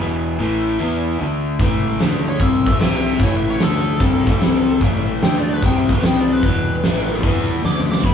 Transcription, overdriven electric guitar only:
0.00 E2 B2 E3
0.39 A2 E3 A3
0.80 E3 B3 E4
1.20 D3 A3 D4
1.60 A2 E3 A3
2.01 D3 A3 D4
2.41 C3 G3 C4
2.68 A2 E3 A3
2.81 C3 G3 C4
3.21 A2 E3 A3
3.60 D3 A3 D4
4.00 C3 G3 C4
4.28 A2 E3 A3
4.41 C3 G3 C4
4.81 A2 E3 A3
5.23 D3 A3 D4
5.64 C3 G3 C4
5.90 A2 E3 A3
6.03 C3 G3 C4
6.44 E2 B2 E3
6.85 A2 E3 A3
7.23 E3 B3 E4
7.64 D3 A3 D4
8.04 B2 F#3 B3

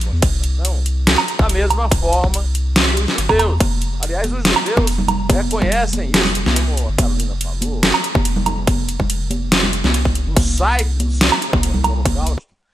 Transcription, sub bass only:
Already playing: A#1
0.13 E2
0.23 C2
1.39 C2
2.24 C2
3.18 G1
3.29 E2
3.60 F1
4.77 F1
5.62 F1
6.46 C2
6.88 G1
6.98 F1
8.15 F1
9.00 F1
9.84 C2
10.27 G1
10.37 C2
11.53 C2

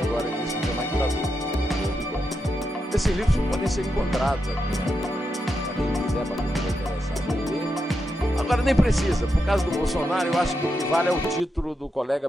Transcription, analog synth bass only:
0.94 C2
1.54 C2
1.71 A1
2.15 G1
3.35 G1
3.66 G1
5.78 G1
6.09 G1
6.39 G1
8.21 C2
8.51 C2

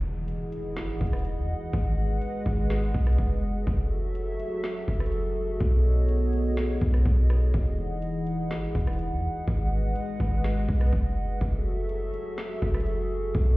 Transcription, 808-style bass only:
Already playing: E1
0.77 G#1
1.01 E1
1.37 E2
1.73 G#1
2.46 G#1
2.94 B1
3.18 F#1
3.67 F#1
4.88 F#1
5.60 B1
6.81 B1
7.06 B1
7.54 E1
8.51 G#1
8.75 E1
9.11 E2
9.48 G#1
10.20 G#1
10.69 B1
10.93 F#1
11.41 F#1
12.62 F#1
13.35 B1

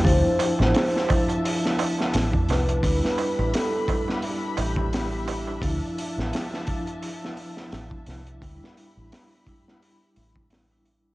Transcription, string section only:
0.05 F3 D4 E5 A5
2.84 G4 E5 B5
5.63 F3 A5
8.41 G4 B5

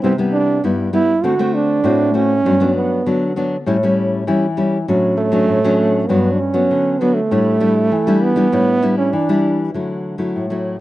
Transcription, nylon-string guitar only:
0.04 C3 G3 B3 E4
0.18 G3 B3 E4
0.64 G2 G3 B3 E4
0.93 G3 B3 E4
1.24 D3 A3 C4 F#4
1.39 A3 C4 F#4
1.84 A2 A3 C4 F#4
2.14 A3 C4 F#4
2.45 G2 F#3 B3 D4
2.60 F#3 B3 D4
3.06 D3 F#3 B3 D4
3.36 F#3 B3 D4
3.66 A2 G3 C#4 E4
3.83 G3 C#4 E4
4.27 E3 G3 C#4 E4
4.57 G3 C#4 E4
4.88 A2 F#3 C#4 D4
5.32 F#3 C#4 D4
5.49 A2
5.64 F#3 C#4 D4
6.09 G2 F#3 B3 D4
6.54 F#3 B3
6.71 D3
7.01 F#3 B3 D4
7.31 A2 G3 D4 E4
7.60 G3 D4 E4
7.92 E3
8.07 G3 D4 E4
8.36 G3 D4 E4
8.52 A2 G3 D4 E4
8.82 G3 D4 E4
9.13 E3
9.29 G3 D4 E4
9.74 D3 F#3 A3 E4
10.18 F#3 A3 E4
10.36 A2
10.50 F#3 A3 E4

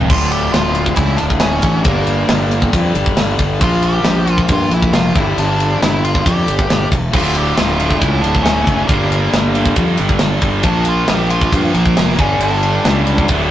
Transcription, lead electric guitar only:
0.10 F4
0.32 G4
0.53 F4
0.96 E4
1.17 D4
1.40 C#4
1.83 A#3
3.62 F4
3.84 G4
4.31 F4
4.53 F4
4.74 E4
4.94 F4
5.17 E4
5.39 D4
5.82 E4
6.05 F4
6.25 G4
7.15 F4
7.38 G4
7.57 F4
7.80 F4
8.00 E4
8.22 D4
8.43 C#4
8.87 A#3
10.65 D4
10.88 F4
11.09 G4
11.30 F4
11.74 A#3
12.19 C#4
12.43 D4

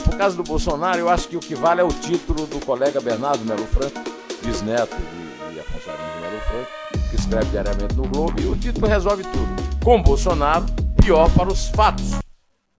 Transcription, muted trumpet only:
0.11 D#4
1.55 F#4
3.47 D#4
4.43 D#4
5.39 D#4
5.87 D#4
5.98 D#4
6.22 D#4
6.46 D#4
6.70 D#4
7.32 D#4
7.66 D#4
7.80 D#4
9.23 F#4
11.16 D#4
12.11 C#4

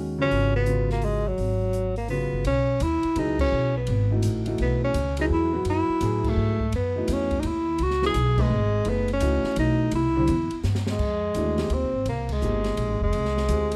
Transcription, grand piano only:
Already playing: D#3 G#3 C#4 F#4
0.18 C#3 F#3 B3 F4
0.67 C#3 F#3 B3 F4
2.08 C#3 F#3 B3 F4
3.16 F#3 B3 E4 G#4
4.10 E3 A3 D#4 F#4
4.46 E3 A3 D#4 F#4
5.18 F#3 B3 E4 G#4
5.52 F#3 B3 E4 F#4
6.00 F#3 B3 E4 G#4
6.96 E3 A3 D#4 F#4
8.02 F#3 B3 E4 G#4
8.37 A3 D#4 G#4 B4
8.85 A3 D#4 G#4 B4
9.21 E3 A3 D#4 F#4
9.57 E3 A3 D#4 F#4
10.16 D3 G3 C4 E4
11.35 E3 A3 D4 F#4
11.58 F3 A#3 D#4 G4
12.41 F3 A#3 D#4 G4
13.50 C4 F4 G4 G#4

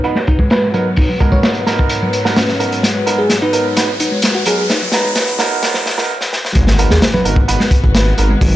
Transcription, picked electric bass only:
Already playing: D#4
0.28 D#4
0.39 G#3
0.51 G#3
0.74 F#3
0.98 D#4
1.09 F#3
1.21 G#3
1.33 G#3
2.02 F#3
2.37 C#4
2.84 G#3
3.42 D#4
4.00 D#4
4.12 G#3
4.23 G#3
4.46 F#3
4.69 D#4
4.81 F#3
4.93 G#3
5.05 G#3
5.75 F#3
6.56 G#3
7.14 F#3
7.60 G#3
8.30 G#3
8.42 F#3

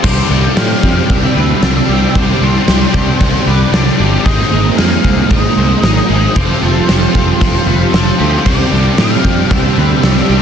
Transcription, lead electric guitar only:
0.06 D5
0.58 F5
1.12 E5
2.17 D5
2.42 C5
3.47 D5
4.25 D#5
4.77 F5
5.31 D#5
6.37 D5
6.62 C5
7.67 C5
8.46 D5
8.98 F5
9.51 E5

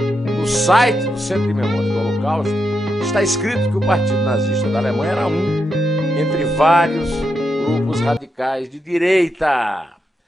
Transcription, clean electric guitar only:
Already playing: A#2 C#4 G#4
0.25 G#3
0.52 G#4
0.80 C#4
1.08 G#4
1.35 G#2
1.63 C4
1.90 G#4
2.18 C4
2.45 G#3
2.73 G#4
3.00 C4
3.27 G#4
3.55 G#2
3.83 C4
4.10 G#4
4.38 C4
4.65 G#3
4.93 G#4
5.20 C4
5.47 D#3
5.74 D#3
6.02 C#4
6.30 G#4
6.58 C#4
6.85 A#3
7.12 G#4
7.40 C#4
7.67 A#2
7.95 A#2

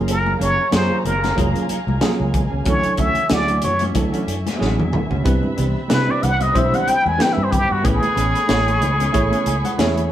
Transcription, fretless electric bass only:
Already playing: F#1
0.41 F#1
0.73 F#2
0.91 muted fretless electric bass stroke
1.05 F#1
1.38 F1
1.70 muted fretless electric bass stroke
1.87 C2
2.20 C#2
2.52 C#2
2.66 D2
2.86 muted fretless electric bass stroke
2.99 D2
3.31 D2
3.64 F#2
3.96 D2
4.27 F#2
4.61 A1
4.79 E2
4.93 D2
5.11 C#2
5.26 C2
5.58 C2
5.91 C3
6.08 muted fretless electric bass stroke
6.23 C2
6.56 B1
6.87 muted fretless electric bass stroke
7.06 E2
7.37 G2
7.71 G2
7.85 A1
8.17 A1
8.49 A1
8.81 C#2
9.14 A1
9.46 C#2
9.79 E2

